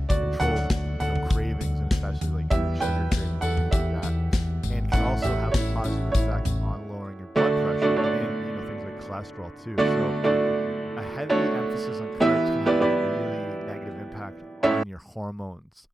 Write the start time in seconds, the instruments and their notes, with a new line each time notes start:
Already playing: upright piano F#4 G4 D5 E5
0.09 fingered electric bass D2, upright piano F#4 D5, kick, closed hi-hat
0.39 fingered electric bass D2, upright piano F#3 A3 D4 A4 F#5, closed hi-hat, floor tom
0.55 snare
0.70 fingered electric bass D2, kick, snare, closed hi-hat
1.00 fingered electric bass D2, upright piano A4 F#5, closed hi-hat
1.15 floor tom
1.30 fingered electric bass D2, kick, closed hi-hat
1.61 fingered electric bass D2, closed hi-hat, floor tom
1.91 fingered electric bass D2, kick, snare, closed hi-hat
2.21 fingered electric bass D#2, closed hi-hat, floor tom
2.50 fingered electric bass E2, upright piano G3 B3 E4 G4 E5, kick, closed hi-hat
2.80 fingered electric bass E2, upright piano B4 G5, closed hi-hat, floor tom, tambourine
3.11 fingered electric bass E2, kick, snare, closed hi-hat, tambourine
3.41 fingered electric bass E2, upright piano A4 F#5, closed hi-hat, tambourine
3.57 floor tom
3.71 fingered electric bass E2, upright piano G4 E5, kick, closed hi-hat, tambourine
4.02 fingered electric bass E2, closed hi-hat, floor tom, tambourine
4.33 fingered electric bass E2, kick, snare, closed hi-hat, tambourine
4.63 fingered electric bass G#1, closed hi-hat, floor tom, tambourine
4.92 fingered electric bass A1, upright piano A3 C#4 E4 A4 F#5, kick, closed hi-hat, tambourine
5.22 fingered electric bass A1, upright piano G4 E5, closed hi-hat, floor tom, tambourine
5.52 fingered electric bass A1, upright piano E4 C#5, kick, snare, closed hi-hat, tambourine
5.84 fingered electric bass A1, upright piano A3 C#4 E4, closed hi-hat, tambourine
6.12 fingered electric bass A1, upright piano E4 C#5, kick, closed hi-hat, tambourine
6.45 fingered electric bass A1, closed hi-hat, floor tom, tambourine
7.36 upright piano D3 A3 D4 F#4 A4 D5
7.82 upright piano A3 D4 F#4 A4 D5
7.96 upright piano A3 D4 F#4 A4 C#5
8.04 upright piano D5
9.78 upright piano D3 A3 D4 F#4 A4 D5
10.24 upright piano A3 D4 F#4 A4 D5
11.29 upright piano A3 D4 F#4 A4 C#5
12.20 upright piano E3 B3 E4 G4 B4 E5
12.66 upright piano B3 E4 G4 B4 D5
12.80 upright piano B3 E4 G4 B4 D5
14.63 upright piano A2 C#4 E4 A4 C#5 E5